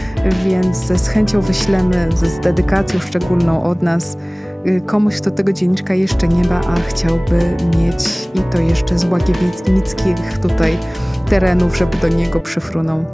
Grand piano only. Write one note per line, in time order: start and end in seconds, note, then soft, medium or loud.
0.16 0.59 A3 medium
0.16 0.59 C4 medium
0.16 0.60 E4 loud
0.60 0.91 A3 medium
0.60 0.92 C4 medium
0.60 0.92 E4 medium
0.93 1.41 G3 medium
0.93 1.41 B3 medium
0.93 1.41 E4 loud
1.43 2.23 G3 loud
1.43 2.23 B3 medium
1.43 2.23 E4 loud
2.23 3.14 D3 medium
2.23 3.14 F#3 medium
2.23 3.14 A3 medium
2.23 3.14 C4 medium
2.23 3.14 F#4 loud
3.21 3.51 F#3 loud
3.21 3.51 B3 medium
3.21 3.51 D#4 medium
6.09 6.57 G3 medium
6.09 6.57 B3 medium
6.09 6.57 E4 loud
6.59 7.39 G3 loud
6.59 7.39 B3 medium
6.59 7.39 E4 loud
7.38 8.29 D3 medium
7.38 8.30 F#3 medium
7.38 8.30 A3 medium
7.38 8.30 C4 medium
7.38 8.30 F#4 loud
8.36 8.67 F#3 loud
8.36 8.67 B3 medium
8.36 8.67 D#4 medium
8.70 9.16 F#3 medium
8.70 9.16 B3 medium
8.70 9.17 D#4 medium
9.19 9.97 F#3 loud
9.19 9.98 B3 medium
9.19 9.98 D#4 loud
9.96 10.27 A3 loud
9.96 10.27 C4 medium
9.96 10.28 E4 loud
10.48 10.90 A3 loud
10.48 10.91 C4 medium
10.48 10.92 E4 loud
10.92 11.24 A3 medium
10.92 11.24 C4 medium
10.92 11.24 E4 medium
11.25 11.73 G3 medium
11.25 11.73 B3 medium
11.25 11.73 E4 loud
11.75 12.42 G3 loud
11.75 12.42 B3 medium
11.75 12.42 E4 loud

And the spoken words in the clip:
więc z chęcią wyślemy z dedykacją szczególną od nas y, komuś, kto tego dzienniczka jeszcze nie ma, a chciałby mieć i to jeszcze z łagiewickich tutaj terenów, żeby do niego przyfrunął.